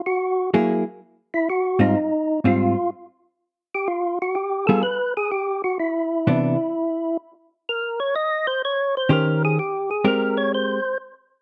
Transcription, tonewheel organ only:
0.06 F#4
1.34 E4
1.50 F#4
1.81 D#4
2.47 F4
3.75 G4
3.88 F4
4.22 F#4
4.35 G4
4.67 A4
4.83 B4
5.17 G#4
5.31 G4
5.64 F#4
5.80 E4
7.69 A#4
8.00 C#5
8.16 D#5
8.47 C5
8.65 C#5
8.97 C5
9.12 A#4
9.45 G#4
9.59 G4
9.91 G#4
10.07 A#4
10.37 C#5
10.54 C5

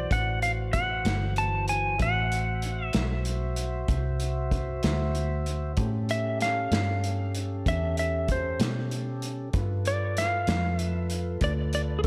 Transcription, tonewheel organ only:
Already playing: E3 F#4 C5
1.98 F#4 C5 E5
5.77 C#4 G4 A4
9.55 F4 A4 B4

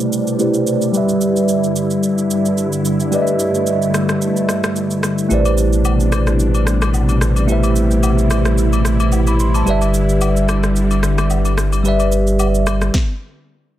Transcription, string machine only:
Already playing: B2 C3 G3 D4
0.94 G2 D3 E4
3.12 A3
5.31 B2 C3 G3 D4
7.49 E4
9.67 D3 G3

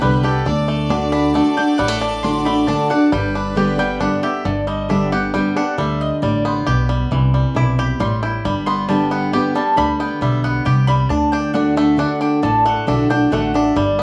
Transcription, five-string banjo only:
Already playing: D4 G4
0.02 G3
0.24 G4
0.46 D4
0.68 A3
0.90 D4
1.12 D4
1.35 A3
1.58 D4
1.79 G3
1.88 A3
2.02 D4
2.24 D4
2.46 A3
2.68 D4
2.91 D4
3.12 G3
3.35 D4
3.57 G4
3.79 G3
4.01 D4
4.23 G4
4.45 D3
4.67 G3
4.90 D4
5.12 G4
5.34 G3
5.57 D4
5.78 G3
6.23 G3
6.45 B3
6.67 G4
6.89 G3
7.12 E3
7.34 G3
7.56 E4
7.79 G4
8.00 G3
8.23 E4
8.45 G3
8.67 B3
8.89 G3
9.11 B3
9.33 G4
9.56 G3
9.78 G3
10.00 B3
10.22 G3
10.44 B3
10.66 G4
10.88 G3
11.10 D4
11.33 D4
11.55 D4
11.77 A3
11.99 D4
12.21 D4
12.43 D3
12.66 A3
12.88 D4
13.11 D4
13.33 A3
13.55 D4
13.76 G3
13.99 B3

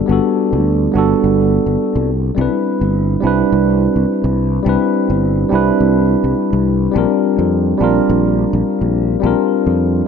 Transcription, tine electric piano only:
Already playing: G3 B3 D4 F#4 A4
0.06 G3 B3 D4
0.11 F#4 A4
0.92 G3 B3 D4
0.97 F#4 A4
2.35 G3 C4 D4
2.40 E4 B4
3.20 G3 C4 D4
3.25 E4 B4
4.63 G3 C4 D4
4.68 E4 B4
5.49 G3 C4 D4
5.54 E4 B4
6.92 G3 C4 D4
6.96 F4 A#4
7.77 G3 C4 D4
7.82 F4 A#4
9.20 G3 C4 D4
9.25 F4 A#4

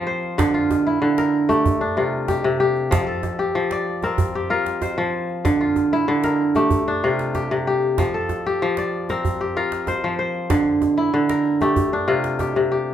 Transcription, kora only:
Already playing: F3 C4 F4 G4 A#4
0.07 C5
0.38 D3
0.54 F4
0.87 E4
1.02 D3
1.18 A#4
1.49 A3 G4
1.81 D4
1.97 C3 F4
2.28 G4
2.44 C3
2.60 G4
2.91 F3
3.07 A4
3.39 G4
3.55 F3
3.72 D5
4.04 C4 A#4
4.35 G4
4.50 F4 A#4
4.82 C5
4.98 F3
5.45 D3
5.61 F4
5.93 E4
6.08 D3
6.24 A#4
6.56 A3 G4
6.88 D4
7.04 C3 F4
7.35 G4
7.51 C3
7.67 G4
7.99 F3
8.14 A4
8.46 G4
8.62 F3
8.79 D5
9.10 C4 A#4
9.41 G4
9.57 F4 A#4
9.88 C5
10.04 F3
10.19 C5
10.50 D3
10.98 E4
11.14 D3
11.30 A#4
11.62 A3 G4
11.93 D4
12.08 C3 F4
12.40 G4
12.56 C3
12.72 G4

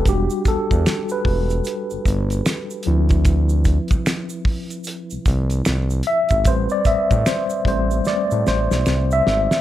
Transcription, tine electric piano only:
0.07 G3 D4 F#4 G4
0.48 A4
1.12 B4
2.86 F3 C4 E4
6.07 E5
6.47 G3 C4 B4 C5
6.72 D5
6.86 E5
7.27 C5
7.67 G3 A3 C4 C5
8.07 D5
8.48 C5
9.13 E5

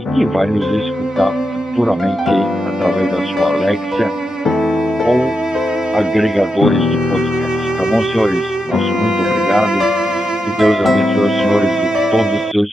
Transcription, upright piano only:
0.05 F2 D3 A3
0.61 C5
1.16 D5
2.00 F5
2.19 G5
2.26 G2 F3 B3 B4 F5
2.81 D5
3.37 D5
3.92 B4
4.45 F2 E3 A3 E4 A4
5.00 A4
5.55 A4 C5
6.62 E2 B2 E3
8.72 G2 F3 B3
9.25 C5
9.80 D5
10.59 E5
10.85 A2 G3 C4 C5 E5
11.39 C5
11.95 D5

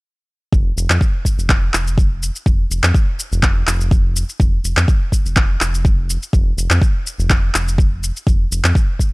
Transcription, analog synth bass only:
0.52 F1
0.77 F1
0.89 F2
1.38 F1
1.73 F1
2.46 F1
2.70 F1
2.83 F2
3.32 F1
3.67 F1
4.40 F1
4.64 F1
4.76 F2
5.25 F1
5.61 F1
6.33 F1
6.57 F1
6.70 F2
7.18 F1
7.54 F1
8.27 F1
8.51 F1
8.64 F2

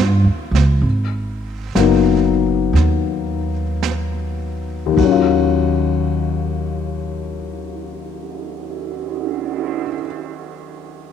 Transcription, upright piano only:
1.75 F#3 A#3 B3
1.80 D#4
4.86 D#2
4.93 D#3
4.98 F#3
5.05 C#4
5.11 F4

